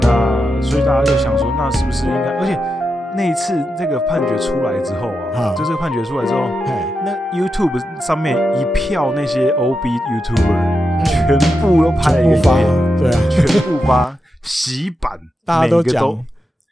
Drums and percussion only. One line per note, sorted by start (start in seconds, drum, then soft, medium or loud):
0.02 kick loud
0.02 closed hi-hat medium
0.71 closed hi-hat medium
1.06 cross-stick loud
1.06 closed hi-hat medium
1.74 kick medium
1.74 closed hi-hat medium
10.37 kick loud
10.37 closed hi-hat medium
11.05 kick medium
11.05 closed hi-hat medium
11.40 snare loud
11.40 closed hi-hat medium
12.09 closed hi-hat medium
12.44 kick loud
12.44 closed hi-hat medium
13.12 closed hi-hat medium
13.47 snare loud
13.47 closed hi-hat medium